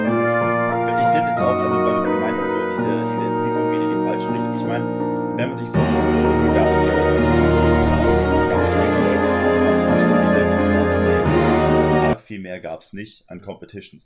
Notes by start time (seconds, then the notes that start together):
0.03 A#2 A#3 F4 D5
0.08 F4 D5
0.41 F3 A#4
0.70 A#3 F4 A#4 F5
1.04 F3 A#4
1.35 F#2 A#3 D#4 F#4 D#5
1.70 F#3 A#4
2.04 D#4 A#4 B4
2.42 F#3 A#4
2.77 A#2 F#3 D#4 A#4
3.17 F#3 A#4
3.55 D#4 A#4
3.92 F#3 A#4
4.28 A#2 F3 D4
4.63 F3 A#4
5.00 D4 A#4
5.39 F3 A#4
5.74 D#2 D#3 F#3 A#3 D#4 F#4 A#4 D#5 A#5
5.78 D#5
5.93 A#4 F#5
5.98 F#3 D#4 A#4
6.12 F#4 G#4 D#5 A#5
6.23 F#3 D#4 A#4
6.31 A#4 F#5
6.48 F#3 D#4 F#4 A#4 D#5 A#5
6.67 A#4 F#5
6.72 F#3 D#4 A#4
6.83 F#4 B4 D#5
6.88 A#5
6.93 F#3 D#4 A#4
7.00 A#4 F#5
7.15 A#2 F4 A#4 D#5
7.19 F#4 A#5
7.35 A#4 F#5
7.41 F#3 D#4 A#4
7.51 F#4 D#5 A#5
7.62 F#3 D#4 A#4
7.69 A#4 F#5
7.85 F#3 D#4 F#4 A#4 D#5 A#5
8.02 F4 A#4 F#5
8.07 F#3 D#4 A#4
8.18 F#4 A#5
8.22 C#4 D#5
8.31 F#3 D#4 A#4
8.36 D#4 A#4 F#5
8.53 F2 F3 G#3 D4 F4 G#4 D5 G#5
8.70 G#4 F5
8.75 G#3 D4 G#4
8.88 F4 D5 G#5
8.99 G#3 D4 G#4
9.04 G#4 F5
9.21 G#3 C4 D4 F4 G#4 D5 G#5
9.38 G#4 F5
9.43 G#3 D4 G#4
9.55 F4 C5 D5 G#5
9.66 G#3 D4 G#4
9.71 G#4 F5
9.88 F2 A#3 F4 D5 G#5
10.06 G#4 F5
10.12 G#3 D4 G#4
10.22 G#3 F4 D5 G#5
10.34 G#3 D4 G#4
10.40 G#4 F5
10.56 G#3 D4 F4 G#4 C5 D5 G#5
10.74 G#4 F5
10.80 G#3 D4 G#4
10.91 F4 A#4 D5 G#5
11.04 G#3 D4 G#4 F5
11.10 F5
11.24 D#2 D#3 F#3 A#3 D#4 F4 F#4 G#4 A#4 D#5 A#5
11.41 A#4 F#5
11.47 A#3 D#4 F#4
11.58 D#4 F#4 D#5 A#5
11.69 A#3 D#4 F#4
11.74 A#4 F#5
11.90 A#3 D#4 F#4 D#5 A#5
12.07 A#4 F#5